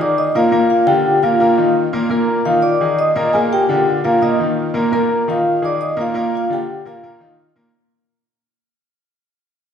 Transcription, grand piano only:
0.00 0.28 D#3 medium
0.00 0.29 D#4 medium
0.00 0.28 G#4 medium
0.35 0.49 A#2 medium
0.35 0.49 A#3 medium
0.35 0.50 A#4 medium
0.52 0.81 A#2 medium
0.52 0.81 A#3 medium
0.52 0.81 A#4 loud
0.87 1.16 D3 medium
0.87 1.16 D4 medium
0.87 1.17 F4 medium
1.23 1.37 A#2 medium
1.23 1.37 A#3 medium
1.23 1.37 A#4 medium
1.40 1.54 A#2 medium
1.40 1.55 A#3 medium
1.40 1.55 A#4 medium
1.58 1.86 D#3 medium
1.58 1.86 D#4 medium
1.58 1.87 F4 medium
1.93 2.07 A#2 loud
1.93 2.07 A#3 medium
1.93 2.08 A#4 medium
2.09 2.39 A#2 medium
2.09 2.39 A#3 medium
2.09 2.39 A#4 medium
2.46 2.74 D#3 medium
2.46 2.74 D#4 medium
2.46 2.75 F4 medium
2.81 3.10 D#3 medium
2.81 3.10 D#4 medium
2.81 3.10 G#4 medium
3.16 3.30 A#2 medium
3.16 3.30 A#3 loud
3.16 3.31 A#4 loud
3.35 3.63 A#2 medium
3.35 3.63 A#3 loud
3.35 3.63 A#4 medium
3.69 3.98 D3 medium
3.69 3.98 D4 medium
3.69 3.98 F4 medium
4.04 4.19 A#2 medium
4.04 4.19 A#3 medium
4.04 4.19 A#4 medium
4.22 4.36 A#2 medium
4.22 4.36 A#3 medium
4.22 4.37 A#4 medium
4.39 4.68 D#3 medium
4.39 4.68 D#4 medium
4.39 4.69 F4 medium
4.74 4.89 A#2 medium
4.74 4.89 A#3 loud
4.74 4.89 A#4 medium
4.92 5.21 A#2 medium
4.92 5.21 A#3 medium
4.92 5.21 A#4 medium
5.28 5.56 D#3 medium
5.28 5.57 D#4 medium
5.28 5.57 F4 medium
5.62 5.91 D#3 medium
5.62 5.91 D#4 medium
5.62 5.91 G#4 medium
5.97 6.12 A#2 medium
5.97 6.11 A#3 medium
5.97 6.12 A#4 medium
6.14 6.43 A#2 loud
6.14 6.44 A#3 loud
6.14 6.44 A#4 loud
6.50 6.79 D3 medium
6.50 6.79 D4 medium
6.50 6.79 F4 medium
6.85 7.00 A#2 medium
6.85 7.00 A#3 medium
6.85 7.00 A#4 medium
7.03 7.18 A#2 medium
7.03 7.18 A#3 medium
7.03 7.18 A#4 medium
7.20 7.49 D#3 medium
7.20 7.50 D#4 medium
7.20 7.50 F4 medium
7.56 7.70 A#2 loud
7.56 7.71 A#3 medium
7.56 7.71 A#4 medium

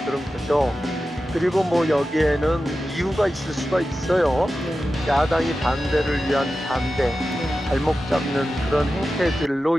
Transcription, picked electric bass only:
0.00 0.14 D2 medium
0.27 0.36 B1 medium
0.38 0.56 B1 medium
0.61 1.06 B2 medium
1.17 1.27 B2 medium
1.29 2.01 A1 medium
2.20 2.38 A1 medium
2.43 2.88 C#2 medium
3.00 3.09 G1 medium
3.11 3.30 E1 medium
3.34 3.79 C#2 medium
3.91 4.00 A1 medium
4.03 4.21 A1 medium
4.26 4.46 E2 medium
4.49 4.69 C#2 medium
4.71 4.92 B1 medium
4.94 5.12 B1 medium
5.16 5.53 F#1 medium
5.62 5.80 F#1 medium
5.85 6.03 B2 medium
6.08 6.61 B1 medium
6.75 6.94 B1 medium
6.98 7.34 B1 medium
7.44 7.62 B1 medium
7.67 7.85 A1 medium
7.89 8.43 B1 medium
8.57 8.75 D2 medium
8.80 9.16 A1 medium
9.25 9.43 A1 medium

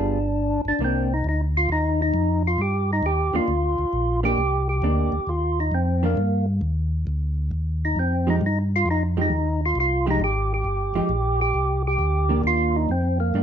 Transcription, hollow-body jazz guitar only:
0.00 0.17 G3 medium
0.00 0.17 B3 soft
0.00 0.18 F4 medium
0.00 0.18 G#4 medium
0.80 1.07 D#3 soft
0.80 1.07 A#3 medium
0.80 1.08 D4 medium
3.34 3.47 D#3 medium
3.34 3.48 A#3 medium
3.34 3.48 D4 medium
4.23 4.37 D#3 medium
4.23 4.37 A#3 medium
4.23 4.37 D4 medium
4.83 5.10 D#3 soft
4.83 5.11 A#3 medium
4.83 5.11 D4 medium
6.03 6.16 D#3 medium
6.03 6.17 A#3 medium
6.03 6.17 D4 medium
8.27 8.40 F3 medium
8.27 8.41 G#3 medium
8.27 8.41 D#4 medium
8.27 8.41 G4 soft
9.17 9.30 F3 medium
9.17 9.30 G#3 medium
9.17 9.30 D#4 medium
9.17 9.30 G4 medium
10.06 10.19 F3 medium
10.06 10.20 G#3 medium
10.06 10.20 D#4 medium
10.06 10.20 G4 medium
10.95 11.09 F3 medium
10.95 11.09 G#3 medium
10.95 11.09 D#4 medium
10.95 11.09 G4 medium
12.29 12.86 D#3 medium
12.29 12.87 A#3 medium
12.29 12.87 D4 medium
13.35 13.43 D#3 soft
13.35 13.43 A#3 medium
13.35 13.43 D4 medium

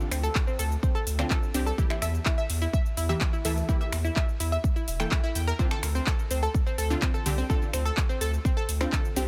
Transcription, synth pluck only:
0.00 1.16 D3 medium
0.00 1.16 C4 medium
0.00 1.16 D4 medium
0.00 1.16 F4 loud
1.19 1.52 D3 medium
1.19 1.52 C4 medium
1.19 1.52 D4 medium
1.19 1.52 F4 loud
1.54 1.75 C4 medium
1.54 1.75 D4 medium
1.54 1.75 G4 loud
1.78 3.06 E3 medium
1.78 3.06 A#3 medium
1.78 3.06 E4 medium
1.78 3.06 G4 loud
3.09 3.42 E3 medium
3.09 3.42 A#3 medium
3.09 3.42 E4 medium
3.09 3.42 G4 loud
3.45 3.66 E3 medium
3.45 3.66 A#3 medium
3.45 3.66 E4 medium
3.45 3.66 A4 loud
3.69 4.97 E3 medium
3.69 4.97 A#3 medium
3.69 4.97 E4 medium
3.69 4.97 G4 loud
5.00 5.56 E3 medium
5.00 5.56 A#3 medium
5.00 5.56 E4 medium
5.00 5.56 A4 medium
5.59 6.87 D3 medium
5.59 6.87 C4 medium
5.59 6.87 D4 medium
5.59 6.87 F4 loud
6.90 7.23 D3 medium
6.90 7.23 C4 medium
6.90 7.23 D4 medium
6.90 7.23 F4 loud
7.26 7.47 D3 loud
7.26 7.47 C4 medium
7.26 7.47 D4 medium
7.26 7.47 G4 loud
7.50 8.78 D3 medium
7.50 8.78 C4 medium
7.50 8.78 D4 medium
7.50 8.78 F4 loud
8.81 9.14 D3 medium
8.81 9.14 C4 medium
8.81 9.14 D4 medium
8.81 9.14 F4 loud
9.16 9.28 C4 loud
9.16 9.28 D4 medium
9.16 9.28 G4 loud

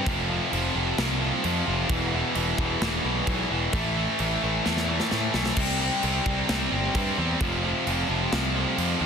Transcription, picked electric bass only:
0.06 0.39 F1 loud
0.52 0.69 F1 medium
0.75 0.92 F1 medium
0.98 1.30 C2 loud
1.45 1.61 F2 medium
1.68 1.84 F1 loud
1.90 2.22 E1 loud
2.36 2.52 E1 medium
2.58 2.75 E1 medium
2.82 2.98 E1 loud
3.04 3.20 B1 medium
3.27 3.43 B1 medium
3.51 3.67 E1 medium
3.73 4.05 A1 loud
4.20 4.36 A1 loud
4.43 4.59 A1 medium
4.66 4.98 E2 medium
5.12 5.28 A2 medium
5.34 5.50 B1 medium
5.57 5.89 C2 medium
6.04 6.19 C2 medium
6.26 6.42 C2 medium
6.50 6.65 C2 medium
6.72 6.88 G1 medium
6.95 7.11 G2 medium
7.18 7.34 E2 loud
7.41 7.72 F1 loud
7.87 8.03 F1 medium
8.09 8.25 F1 medium
8.33 8.64 C2 medium
8.78 8.94 F2 medium
9.01 9.06 D#2 medium

